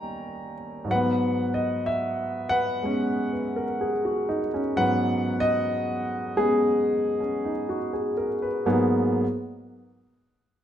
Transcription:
grand piano
Already playing: D#2 D#3 G3 A#3 C#4 D#4 C#5 G5 A#5
0.84 G#2 F#3
0.91 B4 F#5
0.95 B3
1.54 D#5
1.86 E5
2.49 B4 F#5
2.83 G#3 B3 C#4
3.33 B4
3.56 A#4
3.81 G#4
4.05 F#4
4.29 D#4
4.54 C#4
4.76 G#2 F#3 B4 F#5
4.81 B3
5.40 D#5
6.37 G#3 B3 G#4
6.41 C#4
7.20 C#4
7.45 D#4
7.69 F#4
7.93 G#4
8.17 A#4
8.42 B4
8.66 G#2 F#3 A#3 B3 G#4

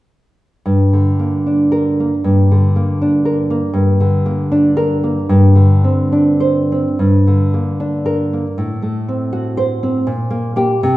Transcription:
nylon-string guitar
0.66 G2
0.93 D3
1.19 A#3
1.46 D4
1.72 A#4
2.00 A#3
2.24 G2
2.51 D3
2.76 A#3
3.02 D4
3.25 A#4
3.50 A#3
3.73 G2
4.00 D3
4.26 A#3
4.52 D4
4.77 A#4
5.04 A#3
5.29 G2
5.55 D3
5.84 C4
6.12 D4
6.40 C5
6.72 C4
6.99 G2
7.27 D3
7.54 A#3
7.80 D4
8.06 A#4
8.33 A#3
8.58 A2
8.82 A3
9.08 C4
9.33 F#4
9.57 C5
9.83 C4
10.07 A#2
10.30 A#3
10.56 A#3 G4
10.83 C3

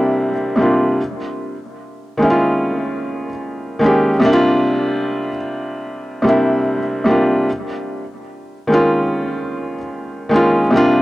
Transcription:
felt piano
Already playing: C3 G3 A#3 D4 E4
0.56 C3 G3 A#3
0.60 D4 F4
2.17 D#3 G#3 A#3
2.22 C#4 E4
2.30 F4
3.79 D#3 G#3 A#3
3.84 C#4 G4
4.20 C3 G3 A#3
4.25 D4 E4
4.33 F4
6.22 C3 G3 A#3
6.27 D4 E4
7.04 C3 G3 A#3
7.09 D4 F4
8.67 D#3 G#3 A#3
8.72 C#4 F4
10.29 D#3 G#3 A#3
10.34 C#4 F4
10.71 C3 G3 A#3
10.76 D4 F4

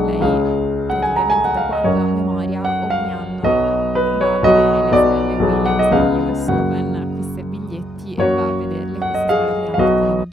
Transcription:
grand piano
Already playing: B1 G#3 D4 G#4 F#5
0.20 C#2 G#3 C#4 G#4 F5
0.90 F#5
1.02 G#5
1.16 A#5
1.30 G#5
1.45 F#5
1.57 F5
1.73 D#5
1.84 F#2 F#3 C#4 A#4 C#5
2.65 F#5
2.90 F5
3.43 B1 F#3 B3 F#4 D#5
3.95 B4
4.21 C#5
4.43 B1 F#3 B3 F#4 D#5
4.91 B1 F#3 B3 F#4 D5
5.39 B1 F#3 B3 G#4
5.66 F#5
5.79 D#5
5.91 C#2 C#3 B3 G#4 F5
6.47 F#2 C#3 A#3 F#4 F#5
8.18 F#2 F#3 A#3 F#4 C#5
9.02 F#5
9.14 D#5
9.29 G#4 F5
9.74 B1 F5
9.78 F#3 B3 F#4 D#5

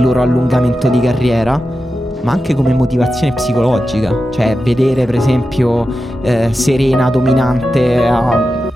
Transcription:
upright piano
Already playing: E2 B2 E3 G#3 G#4 D#5 E5
0.17 B4
0.22 E3
0.52 B3 D#5
0.85 E5
0.89 B1 G#4
1.24 B2
1.59 E3
1.92 G#3
2.29 E3
2.64 B3 E5
3.00 B2 D#5 F#5
3.37 F#3 D#5
3.55 D#5
3.73 B2 C#5
4.09 F#3 D#4 B4
4.45 B2
4.80 F#3
5.16 F#2 D#4 G#4
5.53 F#3
5.87 B2
6.23 F#3
6.59 B2
6.92 F#3 D#5
7.26 A#2 C#5 E5
7.62 E3 C#5
7.95 F#3 C#5
8.29 A#3 D#5
8.63 F#3

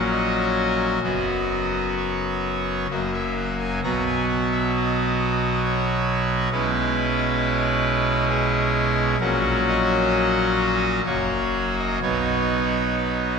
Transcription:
pipe organ
Already playing: A#1 A#2 F#3 C#4 F#4
0.11 D#5
1.03 F#1 F#2 F#3 B3 F#4 D#5
1.97 C#5
2.90 F#1 F#2 F#3 A#3 F#4 D#5
3.13 E5
3.36 F#5
3.59 G#5
3.83 B1 B2 F#3 B3 F#4 A#5
4.06 G#5
4.29 F#5
4.52 E5
4.75 D#5
5.64 C#5
6.52 B1 B2 G#3 C#4 E4 B4
8.29 G#4
9.20 A#1 A#2 F#3 C#4 F#4 A#4
9.68 D#5
11.06 F#1 F#2 F#3 A#3 F#4 C#5
11.78 D#5
12.02 B1 B2 F#3 B3 D#4 C#5
12.97 B4

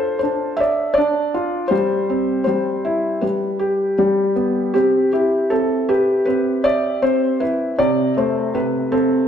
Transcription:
felt piano
Already playing: D4 F4 A4 C5
0.19 D4 C5
0.57 D5 E5
0.94 D5
0.98 D4
1.34 F4
1.68 G3 C5
2.10 C4
2.44 G3 C5
2.85 E4
3.21 G3 B4
3.59 G4
3.98 G3
4.36 B3
4.74 C4 G4
5.13 E4 G4
5.50 C4 A4
5.89 G4 B4
6.26 C4 B4
6.64 D5 E5
7.02 C4 C5
7.40 E4 B4
7.78 C3 D5
8.17 A3 C5
8.54 C3 B4
8.92 C4 A4

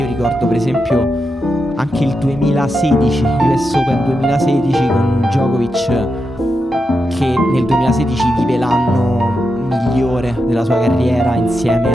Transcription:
grand piano
Already playing: C2 G5
0.25 F5
0.42 F3 A3 E4
0.74 E5
0.90 E2 G4 D5
1.41 E3 G3 D4
1.92 A1
2.41 G3 A3 C#4
2.74 C5 F5
2.91 D2 D3
3.25 F5
3.40 F3 C4 D4 E4 A5
3.74 G5
3.90 A1
4.23 F5
4.40 F3 C4 D4 E4
4.73 A#4 G5
4.90 G2 G3
5.23 G5
5.39 G3 A#3 F4
5.74 A#4 E5
5.89 C2
6.38 A#3 C4 E4
6.72 E5 G5
6.89 F2
7.21 G5
7.37 F3 G3 A3 E4 C6
7.71 F5 A#5
7.87 D2
8.20 A5
8.37 F3 C4 D4
8.71 F5 A#5
8.88 G2
9.20 A#5
9.36 G3 A#3 F4
9.71 E5 G5
9.86 C2
10.36 A#3 C4 E4
10.70 A4 E5
10.87 F2
11.20 F5
11.36 F3 A3 E4
11.68 E5
11.85 C2 A4 C5

